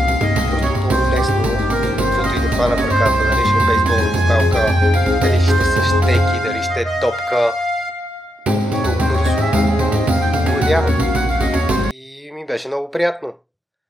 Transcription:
Already playing: C2 C3 A#3 D#4 G4 F5
0.08 pandeiro
0.21 G2 A#3 D#4 G4 D#5, pandeiro
0.36 C2 G2, pandeiro
0.51 A#3 D#4 G4, pandeiro
0.62 C#5, pandeiro
0.75 G2, pandeiro
0.90 C2 C3 A#3 D#4 G4 C5, pandeiro
1.04 pandeiro
1.16 G4, pandeiro
1.28 G2 A#3 D#4 G4, pandeiro
1.44 G#1 G2, pandeiro
1.59 A#3 D#4 G4, pandeiro
1.70 A#4, pandeiro
1.83 F3 A#3 C#4, pandeiro
1.98 G1 G2 C5, pandeiro
2.12 pandeiro
2.18 F5
2.24 F3 A#3 C#4 D#5, pandeiro
2.37 C#2, pandeiro
2.52 G1 G2, pandeiro
2.66 F3 A#3 C#4, pandeiro
2.78 C#5, pandeiro
2.90 G2 C5, pandeiro
3.06 C2 C3 G3 A#3 E4, pandeiro
3.20 pandeiro
3.32 pandeiro
3.44 G2 G3 A#3 E4, pandeiro
3.59 E2 G2, pandeiro
3.73 G3 A#3 E4, pandeiro
3.86 G#5, pandeiro
3.98 C4 D#4 G#4, pandeiro
4.14 F2 F3, pandeiro
4.28 pandeiro
4.39 C4 D#4 G#4, pandeiro
4.52 C2 G5, pandeiro
4.67 F2 C3, pandeiro
4.81 C4 D#4 G#4, pandeiro
4.94 F5, pandeiro
5.06 C2 C4 D#4 G#4, pandeiro
5.21 F2 F3 C4 D#4 G#4 D#5, pandeiro
5.36 pandeiro
5.47 C4 D#4 G#4 C5, pandeiro
5.60 C2, pandeiro
5.76 F2 C3, pandeiro
5.90 C4 D#4 G#4, pandeiro
6.02 F5, pandeiro
6.14 pandeiro
6.70 D#5
6.85 D#5
7.12 F5
8.46 G#2 G#3 C4 D#4 G4, pandeiro
8.60 pandeiro
8.72 C4 D#4 G4 C#5, pandeiro
8.84 D#2 B4, pandeiro
8.99 D#2 D#3 C4 D#4 G4 C5, pandeiro
9.14 C#5, pandeiro
9.25 C4 D#4 G4 D#5, pandeiro
9.38 G#2 E5, pandeiro
9.53 D#2 G#3 C4 D#4 G4 F5, pandeiro
9.67 G#4, pandeiro
9.79 C4 D#4 G4 C5, pandeiro
9.92 G#2 C4 D#4 G4 D#5, pandeiro
10.07 E2 D#3 F5, pandeiro
10.21 G5, pandeiro
10.33 F5, pandeiro
10.46 A#3 C#4 F#4 G#5, pandeiro
10.61 D#2 D#3 F#5, pandeiro
10.75 A#4, pandeiro
10.87 A#3 C#4 F#4 C#5, pandeiro
11.00 A#1 F5, pandeiro
11.15 A#1 A#2 F#5, pandeiro
11.29 F5, pandeiro
11.41 A#3 C#4 F#4 D#5, pandeiro
11.54 D#2 C#5, pandeiro
11.69 G#1 G#2 F#3 C4 D#4 C5, pandeiro
11.83 C#5, pandeiro

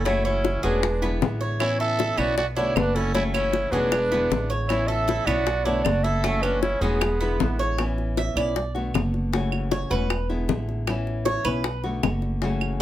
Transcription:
Already playing: F#1
0.05 C#3 E3 A3 C#4 E4 F#4 C#5, high bongo
0.25 C#4 E4 C#5, high bongo
0.45 high bongo
0.63 E1 E3 G#3 A3 C#4 D4 F#4 B4
0.83 muted nylon-string guitar stroke, high bongo
1.02 D3 G#3 B3 E4, high bongo
1.21 A1 D3 G#3 B3 E4, high bongo, low bongo
1.41 C#5, high bongo
1.60 E3 B3 C#4 E4 C#5, high bongo, claves
1.80 A4 E5, high bongo
1.99 E4, high bongo
2.18 B1 B3 C#4 E4 F#4 D5, claves
2.37 F#4 D5, muted nylon-string guitar stroke, high bongo
2.56 D3 A3 B3 D4 E4 F#4 C#5, high bongo
2.75 F#1 D3 A3 B3 D4 F#4 B4, high bongo, low bongo, claves
2.95 C#4 E4 A4, high bongo
3.14 C#3 E3 A3 C#4 E4 F#4 C#5, high bongo
3.34 C#4 E4 C#5, high bongo, claves
3.53 high bongo
3.71 E1 E3 G#3 A3 C#4 D4 F#4 B4
3.92 muted nylon-string guitar stroke, high bongo, claves
4.12 D3 G#3 B3 E4, high bongo
4.30 A1 D3 G#3 B3 E4, high bongo, low bongo
4.50 C#5, high bongo
4.67 E3 B3 C#4 E4 C#5, high bongo, claves
4.87 A4 E5, high bongo
5.08 E4, high bongo
5.25 B1 B3 C#4 E4 F#4 D5, claves
5.47 muted nylon-string guitar stroke, high bongo
5.64 D3 A3 B3 D4 E4 F#4 C#5, high bongo
5.84 F#1 D3 A3 B3 F#4 D5, high bongo, low bongo, claves
6.03 E4 A4 E5, high bongo
6.24 C#3 E3 A3 C#4 F#4, high bongo
6.42 C#4 D4 B4, high bongo, claves
6.62 E4 C#5, high bongo
6.80 E1 E3 G#3 A3 B3 C#4 F#4 G#4
7.01 muted nylon-string guitar stroke, high bongo, claves
7.20 D3 G#3 B3 E4, high bongo
7.39 A1 D3 G#3 B3 E4, high bongo, low bongo
7.59 C#5, high bongo
7.78 E3 B3 C#4 E4, high bongo, claves
7.98 high bongo
8.17 E5, high bongo
8.35 B1 B3 C#4 E4 D5, claves
8.56 muted nylon-string guitar stroke, high bongo
8.75 D3 A3 B3 F#4, high bongo
8.94 F#1 D3 A3 B3 F#4, high bongo, low bongo, claves
9.14 high bongo
9.32 C#3 E3 A3 C#4 F#4, high bongo
9.52 high bongo, claves
9.71 C#5, high bongo
9.90 E1 E3 A3 C#4 F#4 B4
10.10 muted nylon-string guitar stroke, high bongo, claves
10.29 D3 G#3 B3 E4, high bongo
10.48 A1 D3 G#3 B3 E4, high bongo, low bongo
10.69 high bongo
10.87 E3 B3 C#4 E4, high bongo, claves
11.07 high bongo
11.25 C#5, high bongo
11.45 B1 B3 C#4 E4 B4, claves
11.64 muted nylon-string guitar stroke, high bongo
11.84 D3 A3 B3 F#4, high bongo
12.03 F#1 D3 A3 B3 F#4, high bongo, low bongo, claves
12.22 high bongo
12.42 C#3 E3 A3 C#4 F#4, high bongo
12.61 high bongo, claves

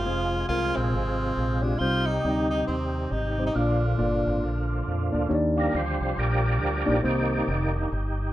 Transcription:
Already playing: F4
0.05 F1 C3 F3 G#3 C4 F4 G#4 C5
0.48 C2 G#3 C4 F4 A#4
0.76 A#1 C4
0.93 G#1
1.37 A#1
1.62 G#3 C4 D4 F4 G4
1.78 C2 C3 G3 C4 D#4 F4 G4 C5
2.06 D#4
2.24 D2 G3 C4 D#4 D5
2.30 D#5
2.50 D#4
2.67 D#2 C4
3.11 G#1 D#4
3.38 G3 C4 D#4 C5
3.47 D#4
3.54 A#1 A#2 D3 F3 A#3 D4 F4 D5
3.98 G1 A#3 D4 F4 D5
4.27 G#1
4.44 A#1
4.88 F2
5.12 D2 A#3 D4 F4 D5
5.29 D#2 D#3 A#3 D4 D#4 G4 C#5
5.35 D5
5.56 F3 G3 D4 A#4
5.75 D2 C5
6.01 C2 C5
6.18 A#1 G4 A#4 D5
6.61 D2
6.86 A#1 A#3 D4 D#4 G4 D5
7.02 C2 C3 D#3 A#3 C4 D#4 G4 C5 D5
7.48 F1
7.75 D#3 A#3 D4
7.92 G1

